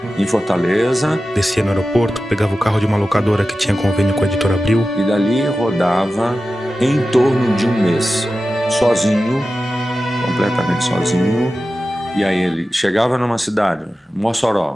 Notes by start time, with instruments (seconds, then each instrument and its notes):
0.03 cello A#2, viola F#4, violin E5 F#5
0.55 cello A#2, violin D5 E5
1.05 cello A#2, violin C#5 E5
1.57 cello A#2, viola D4, violin D5 E5
2.09 cello A#2, viola E4, violin C#5 E5
2.61 cello A#2, violin E5
3.13 cello B2, viola F#4, violin D5
3.64 cello B2, viola D4, violin D5
4.14 cello B2, violin B4 D5
4.65 cello B2, violin C#5 D5
5.16 cello B2, viola D4, violin B4 D5
5.67 cello B2, viola G4, violin D5
6.17 cello A2, viola F#4, violin A4 D5
6.68 violin C5
7.21 violin A4 D5
7.77 violin C5 E5
8.34 violin A4, viola D5
8.89 violin C5
9.14 viola C5
9.41 cello B2, viola B4, violin D#5 F#5
9.95 violin D#5 E5
10.48 violin F#5
11.00 viola A4, violin D#5
11.53 cello E2, viola G4, violin G5
12.08 violin E5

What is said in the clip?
em Fortaleza. Descia no aeroporto, pegava o carro de uma locadora que tinha convênio com a editora Abril. E dali rodava em torno de um mês, sozinho, completamente sozinho, e aí ele chegava numa cidade, Mossoró.